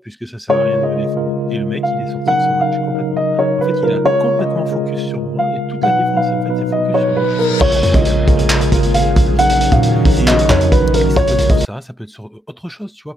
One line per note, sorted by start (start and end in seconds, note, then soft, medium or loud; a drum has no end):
0.49 0.80 C#3 loud
0.49 0.80 G#3 medium
0.49 0.80 F4 medium
0.49 0.80 A#4 loud
0.49 0.81 C#5 loud
0.82 1.13 C#3 medium
0.82 1.13 G#3 medium
0.82 1.13 F4 medium
0.82 1.14 G#4 medium
0.82 1.79 D#5 medium
1.16 1.97 C#3 medium
1.16 1.97 G#3 medium
1.16 1.97 F4 medium
1.16 1.98 A#4 medium
1.83 2.25 F5 medium
2.26 2.57 C#3 medium
2.26 2.57 F#3 medium
2.26 2.58 D#4 medium
2.26 2.58 A#4 loud
2.26 2.59 F#5 loud
2.61 2.91 C#3 medium
2.61 2.91 F#3 medium
2.61 2.92 D#4 medium
2.61 2.92 A#4 medium
2.61 3.13 F5 medium
2.94 3.34 C#3 medium
2.94 3.35 F#3 medium
2.94 3.35 D#4 medium
2.94 3.35 A#4 medium
3.17 3.37 D#5 medium
3.38 3.79 C#3 medium
3.38 3.79 F#3 medium
3.38 3.79 D#4 medium
3.38 3.80 A#4 medium
3.38 3.60 C#5 medium
3.61 3.82 B4 medium
3.82 4.03 C#3 medium
3.82 4.03 F#3 medium
3.82 4.03 D#4 medium
3.82 4.04 F4 medium
3.82 4.04 A#4 medium
4.04 4.35 C#3 medium
4.04 4.35 G#3 medium
4.04 4.36 F4 medium
4.04 4.36 A#4 loud
4.04 4.37 C#5 loud
4.38 4.69 C#3 medium
4.38 4.69 G#3 medium
4.38 4.69 F4 medium
4.38 4.69 G#4 medium
4.38 5.35 D#5 medium
4.71 5.52 C#3 medium
4.71 5.53 G#3 medium
4.71 5.53 F4 medium
4.71 5.53 A#4 medium
5.39 5.80 F5 medium
5.81 6.13 B2 medium
5.81 6.13 F#3 medium
5.81 6.13 D#4 medium
5.81 6.13 B4 loud
5.81 6.14 F#5 loud
6.16 6.46 B2 medium
6.16 6.47 F#3 medium
6.16 6.47 D#4 medium
6.16 6.47 B4 medium
6.16 6.69 F5 medium
6.49 6.90 B2 medium
6.49 6.90 F#3 medium
6.49 6.90 D#4 medium
6.49 6.90 B4 medium
6.72 6.93 D#5 medium
6.72 reverse cymbal medium
6.94 7.35 B2 medium
6.94 7.35 F#3 medium
6.94 7.35 D#4 medium
6.94 7.35 B4 medium
6.94 7.15 C#5 medium
7.16 7.37 B4 medium
7.39 7.59 B2 medium
7.39 7.59 F#3 medium
7.39 7.59 D#4 medium
7.39 7.60 G#4 medium
7.39 7.60 A#4 medium
7.61 7.82 A#1 loud
7.61 7.91 C#3 loud
7.61 9.37 C#3 medium
7.61 7.91 G#3 medium
7.61 9.37 A#3 medium
7.61 7.92 F4 medium
7.61 9.37 G#4 medium
7.61 7.92 A#4 loud
7.61 7.92 C#5 loud
7.61 kick loud
7.61 crash loud
7.72 closed hi-hat medium
7.83 7.94 F2 loud
7.83 closed hi-hat medium
7.93 8.26 A#1 loud
7.93 8.24 C#3 medium
7.93 8.24 G#3 medium
7.93 8.25 F4 medium
7.93 8.25 C#5 medium
7.93 8.90 D#5 medium
7.93 kick loud
7.93 closed hi-hat medium
8.05 closed hi-hat medium
8.27 8.70 A#1 loud
8.27 8.68 C#3 medium
8.27 8.68 G#3 medium
8.27 8.68 F4 medium
8.27 8.69 A#4 medium
8.27 kick loud
8.27 closed hi-hat medium
8.39 closed hi-hat medium
8.50 clap loud
8.50 closed hi-hat medium
8.61 closed hi-hat medium
8.71 9.15 G#1 loud
8.71 9.32 C#3 medium
8.71 9.33 G#3 medium
8.71 9.33 F4 medium
8.71 9.33 A#4 medium
8.71 kick medium
8.71 closed hi-hat medium
8.83 closed hi-hat medium
8.94 9.36 F5 medium
8.94 closed hi-hat medium
9.16 9.70 A#1 loud
9.16 kick medium
9.16 closed hi-hat medium
9.38 9.69 C#3 loud
9.38 11.15 D#3 medium
9.38 9.69 F#3 medium
9.38 11.15 C#4 medium
9.38 9.69 D#4 loud
9.38 11.15 F#4 medium
9.38 9.70 A#4 loud
9.38 9.70 F#5 loud
9.38 closed hi-hat medium
9.50 closed hi-hat medium
9.61 closed hi-hat medium
9.71 10.04 A#2 loud
9.71 10.02 C#3 medium
9.71 10.02 F#3 medium
9.71 10.02 D#4 medium
9.71 10.03 G#4 medium
9.71 10.24 F5 medium
9.71 kick loud
9.71 closed hi-hat medium
9.83 closed hi-hat medium
10.04 10.48 A#1 loud
10.04 10.45 C#3 medium
10.04 10.46 F#3 medium
10.04 10.46 D#4 medium
10.04 10.46 A#4 medium
10.04 kick loud
10.04 open hi-hat medium
10.17 closed hi-hat medium
10.28 10.49 D#5 medium
10.28 clap loud
10.28 closed hi-hat medium
10.39 closed hi-hat medium
10.49 10.71 F2 loud
10.49 10.90 C#3 medium
10.49 10.90 F#3 medium
10.49 10.90 D#4 medium
10.49 10.90 A#4 medium
10.49 10.71 C#5 medium
10.49 kick loud
10.49 clap loud
10.49 closed hi-hat medium
10.61 closed hi-hat medium
10.72 11.15 A#1 loud
10.72 10.93 B4 medium
10.72 kick loud
10.72 closed hi-hat medium
10.93 11.14 C#3 medium
10.93 11.14 F#3 medium
10.93 11.14 D#4 medium
10.93 11.15 A#4 medium
10.93 11.14 A#4 medium
10.93 closed hi-hat medium
11.15 11.38 A#1 loud
11.15 11.46 C#3 loud
11.15 11.65 C#3 medium
11.15 11.47 G#3 medium
11.15 11.65 A#3 medium
11.15 11.47 F4 medium
11.15 11.65 G#4 medium
11.15 11.47 A#4 loud
11.15 11.48 C#5 loud
11.15 kick loud
11.15 closed hi-hat medium
11.28 closed hi-hat medium
11.39 11.49 A#1 loud
11.39 closed hi-hat medium
11.49 11.65 A#1 loud
11.49 11.65 C#3 medium
11.49 11.65 G#3 medium
11.49 11.65 F4 medium
11.49 11.65 G#4 medium
11.49 11.65 D#5 medium
11.49 kick loud
11.49 closed hi-hat medium
11.61 closed hi-hat medium